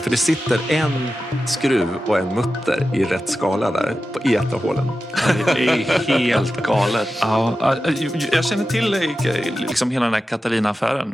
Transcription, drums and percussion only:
0.09 ride medium
0.22 ride soft
0.33 closed hi-hat medium
0.33 open hi-hat medium
0.46 mid tom medium
0.46 high woodblock medium
0.58 ride medium
0.58 low woodblock soft
0.82 closed hi-hat medium
0.82 mid tom medium
0.82 ride medium
0.82 high woodblock medium
1.07 ride medium
1.20 ride soft
1.20 low woodblock soft
1.32 mid tom medium
1.32 ride medium
1.45 snare soft
1.56 ride medium
1.69 high woodblock medium
1.81 ride medium
1.81 low woodblock soft
2.06 ride medium
2.30 closed hi-hat medium
2.30 ride medium
2.43 mid tom medium
2.43 high woodblock medium
2.43 low woodblock soft
2.54 ride medium
2.54 high woodblock medium
2.79 closed hi-hat medium
2.79 mid tom medium
2.79 ride medium
3.04 ride medium
3.04 low woodblock soft
3.17 ride soft
3.28 closed hi-hat medium
3.28 ride medium
3.41 high woodblock medium
3.52 ride medium
3.66 ride soft
3.66 low woodblock soft
3.78 closed hi-hat medium
3.78 ride medium
4.03 ride medium
4.15 ride soft
4.27 closed hi-hat medium
4.27 open hi-hat medium
4.27 high woodblock medium
4.27 low woodblock soft
4.40 mid tom medium
4.40 high woodblock medium
4.52 ride medium
4.76 closed hi-hat medium
4.76 mid tom medium
4.76 ride medium
4.89 low woodblock soft
5.00 ride medium
5.13 ride soft
5.13 high woodblock medium
5.25 closed hi-hat medium
5.25 mid tom medium
5.25 ride medium
5.39 snare soft
5.50 ride medium
5.50 low woodblock soft
5.74 closed hi-hat medium
5.74 ride medium
5.99 ride medium
5.99 high woodblock medium
6.12 low woodblock soft
6.24 closed hi-hat medium
6.24 ride medium
6.37 mid tom medium
6.37 high woodblock medium
6.48 ride medium
6.73 closed hi-hat medium
6.73 mid tom medium
6.73 ride medium
6.73 low woodblock soft
6.86 high woodblock medium
6.97 ride medium
7.10 ride soft
7.22 closed hi-hat medium
7.22 ride medium
7.35 high woodblock medium
7.35 low woodblock soft
7.46 ride medium
7.60 ride soft
7.71 closed hi-hat medium
7.71 ride medium
7.71 high woodblock medium
7.96 ride medium
7.96 shaker medium
8.08 ride soft
8.08 shaker soft
8.20 closed hi-hat medium
8.20 open hi-hat medium
8.20 shaker medium
8.33 mid tom medium
8.33 high woodblock medium
8.33 shaker soft
8.44 ride medium
8.44 low woodblock soft
8.44 shaker soft
8.57 shaker soft
8.69 closed hi-hat medium
8.69 mid tom medium
8.69 ride medium
8.69 high woodblock medium
8.69 shaker medium
8.83 shaker soft
8.94 ride medium
8.94 shaker medium
9.07 ride soft
9.07 low woodblock soft
9.18 closed hi-hat medium
9.18 mid tom medium
9.18 ride medium
9.18 shaker medium
9.32 snare soft
9.32 shaker soft
9.43 ride medium
9.43 shaker soft
9.56 high woodblock medium
9.56 shaker soft
9.68 closed hi-hat medium
9.68 ride medium
9.68 low woodblock soft
9.68 shaker medium

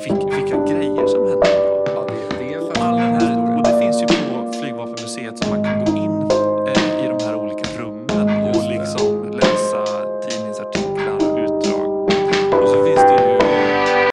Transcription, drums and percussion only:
1.44 snare soft
1.86 high tom medium
2.08 mid tom medium
2.31 mid tom medium
2.75 kick loud
2.75 closed hi-hat medium
3.20 closed hi-hat soft
3.65 closed hi-hat medium
4.08 snare medium
4.08 closed hi-hat medium
4.53 closed hi-hat soft
4.97 closed hi-hat medium
5.42 kick loud
5.42 closed hi-hat medium
5.86 closed hi-hat soft
6.30 closed hi-hat medium
6.75 snare medium
6.75 closed hi-hat medium
7.19 closed hi-hat soft
7.64 kick medium
7.64 closed hi-hat medium
8.09 kick loud
8.09 closed hi-hat medium
8.54 closed hi-hat soft
8.98 closed hi-hat medium
9.41 snare medium
9.41 closed hi-hat medium
9.86 closed hi-hat soft
10.30 closed hi-hat medium
10.75 kick loud
10.75 closed hi-hat medium
11.20 closed hi-hat soft
11.64 closed hi-hat medium
12.09 snare soft
12.32 snare soft
12.52 high tom medium
12.74 mid tom medium
12.96 mid tom medium
13.18 floor tom medium
13.40 kick loud
13.40 crash medium
13.86 closed hi-hat soft

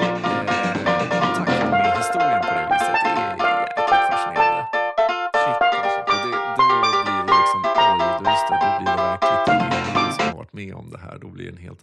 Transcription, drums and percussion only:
0.02 cross-stick medium
0.02 closed hi-hat medium
0.02 high conga medium
0.15 closed hi-hat medium
0.26 kick medium
0.26 closed hi-hat medium
0.50 closed hi-hat medium
0.50 low conga medium
0.63 closed hi-hat medium
0.63 high conga medium
0.75 kick loud
0.75 closed hi-hat medium
0.87 cross-stick medium
0.87 high conga medium
0.99 closed hi-hat medium
0.99 low conga medium
1.12 closed hi-hat medium
1.12 high conga medium
1.23 kick medium
1.23 cross-stick medium
1.23 closed hi-hat medium
1.38 high conga medium
1.48 snare medium
1.48 low conga medium
1.60 floor tom medium
1.60 low conga medium
9.47 kick loud
9.47 closed hi-hat medium
9.60 high conga medium
9.71 cross-stick medium
9.71 closed hi-hat medium
9.84 closed hi-hat medium
9.95 kick medium
9.95 closed hi-hat medium
10.19 cross-stick medium
10.19 closed hi-hat medium

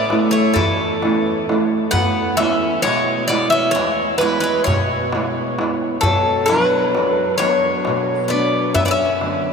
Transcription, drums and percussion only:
0.10 darbuka tek medium
0.56 darbuka dum medium
1.02 darbuka tek medium
1.26 darbuka tek soft
1.49 darbuka tek medium
1.93 darbuka dum medium
2.40 darbuka tek medium
2.62 darbuka tek soft
2.84 darbuka tek medium
3.30 darbuka tek medium
3.76 darbuka tek medium
4.21 darbuka tek medium
4.67 darbuka dum medium
5.12 darbuka tek medium
5.36 darbuka tek soft
5.59 darbuka tek medium
6.03 darbuka dum medium
6.49 darbuka tek medium
6.72 darbuka tek soft
6.95 darbuka tek medium
7.40 darbuka tek medium
7.85 darbuka tek medium
8.75 darbuka dum medium
9.21 darbuka tek medium
9.44 darbuka tek soft

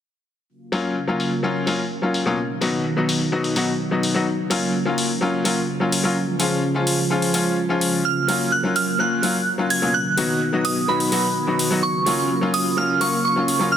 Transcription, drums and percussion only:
0.73 open hi-hat loud
1.20 open hi-hat medium
1.67 open hi-hat medium
2.14 open hi-hat loud
2.62 open hi-hat loud
3.09 open hi-hat loud
3.44 open hi-hat medium
3.56 open hi-hat loud
4.03 open hi-hat loud
4.51 open hi-hat loud
4.98 open hi-hat loud
5.45 open hi-hat loud
5.92 open hi-hat loud
6.40 open hi-hat loud
6.87 open hi-hat loud
7.22 open hi-hat medium
7.34 open hi-hat loud
7.81 open hi-hat loud
8.29 open hi-hat loud
8.76 open hi-hat medium
9.23 open hi-hat medium
9.70 open hi-hat loud
10.18 open hi-hat loud
10.65 open hi-hat loud
11.00 open hi-hat medium
11.12 open hi-hat loud
11.59 open hi-hat medium
12.06 open hi-hat medium
12.54 open hi-hat medium
13.01 open hi-hat medium
13.48 open hi-hat medium

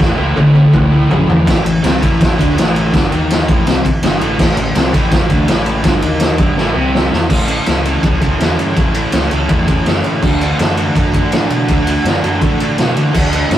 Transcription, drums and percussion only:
0.01 snare medium
0.37 high tom medium
0.55 high tom medium
0.74 kick loud
0.74 mid tom medium
1.11 floor tom loud
1.29 floor tom medium
1.47 kick loud
1.47 snare loud
1.47 ride loud
1.66 ride medium
1.84 snare loud
1.84 ride loud
2.02 kick medium
2.02 ride medium
2.21 kick loud
2.21 snare loud
2.21 ride loud
2.39 kick medium
2.39 ride medium
2.58 snare loud
2.58 ride loud
2.76 ride medium
2.94 kick loud
2.94 snare loud
2.94 ride medium
3.12 ride medium
3.30 snare loud
3.30 ride loud
3.48 kick loud
3.48 ride medium
3.67 snare loud
3.67 ride medium
3.85 kick medium
3.85 ride medium
4.03 snare loud
4.03 ride loud
4.21 ride medium
4.39 kick loud
4.39 snare loud
4.39 crash medium
4.57 ride medium
4.75 snare loud
4.75 ride loud
4.94 kick medium
4.94 ride medium
5.11 kick loud
5.11 snare loud
5.11 ride loud
5.30 kick medium
5.30 ride medium
5.48 snare loud
5.48 ride loud
5.66 ride medium
5.84 kick loud
5.84 snare loud
5.84 ride loud
6.02 ride medium
6.20 snare loud
6.20 ride loud
6.38 kick loud
6.38 ride medium
6.58 snare medium
6.95 snare medium
7.13 snare medium
7.30 kick loud
7.30 crash loud
7.48 ride medium
7.66 snare loud
7.66 ride loud
7.85 ride medium
8.03 kick loud
8.03 ride loud
8.21 kick medium
8.21 ride medium
8.40 snare loud
8.40 ride loud
8.59 ride medium
8.77 kick loud
8.77 ride medium
8.94 ride medium
9.12 snare loud
9.12 ride loud
9.31 ride medium
9.49 kick loud
9.49 ride medium
9.68 kick medium
9.68 ride medium
9.86 snare loud
9.86 ride medium
10.04 ride medium
10.23 kick loud
10.23 crash medium
10.41 ride medium
10.59 snare loud
10.59 ride loud
10.77 ride medium
10.96 kick loud
10.96 ride loud
11.14 kick medium
11.14 ride medium
11.32 snare loud
11.32 ride loud
11.50 ride medium
11.68 kick loud
11.68 ride loud
11.87 ride medium
12.05 snare loud
12.05 ride loud
12.24 ride medium
12.41 kick loud
12.41 ride medium
12.60 ride medium
12.78 snare loud
12.78 ride medium
12.97 ride medium
13.15 kick loud
13.15 crash loud
13.33 ride medium
13.51 snare loud
13.51 ride loud

